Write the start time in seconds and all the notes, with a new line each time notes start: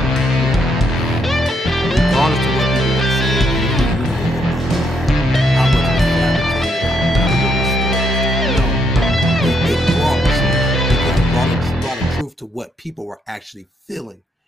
0.03 C2 C3
0.16 crash
0.53 E1 E2, kick
0.81 E1 E2, kick, crash
1.20 E1 E2
1.25 D5
1.46 A4, crash
1.65 E1 E2 G4
1.84 E1 E2
1.91 D5
1.97 F1 F2, kick, snare
2.10 C2 C3 A4, snare, crash
2.35 G4
2.59 D5
2.76 crash
2.80 A4
3.01 G4
3.21 E4
3.41 kick, crash
3.78 A#1 A#2, kick
3.91 E1 E2
4.05 E1 E2, crash
4.25 E1 E2
4.43 E1 E2
4.58 snare
4.70 E1 E2, snare, crash
5.08 D2 D3, kick
5.22 C2 C3
5.35 E5, crash
5.73 E1 E2, kick
5.99 E1 E2 D5, kick, crash
6.36 E1 E2 D5
6.63 E5, crash
6.83 E1 E2
7.02 E1 E2
7.15 F1 F2, kick, snare
7.27 C2 C3 G5, snare, crash
7.92 E5, crash
8.57 kick, crash
8.96 A#1 A#2, kick
9.02 E5
9.09 E1 E2
9.22 E1 E2, crash
9.42 E1 E2 B4
9.61 E1 E2
9.65 B4
9.75 snare
9.87 E1 E2, snare, crash
10.26 D2 D3, kick
10.30 D5
10.39 C2 C3
10.52 crash
10.75 B4
10.90 E1 E2, kick
11.17 E1 E2, kick, crash
11.55 E1 E2
11.82 crash
12.01 E1 E2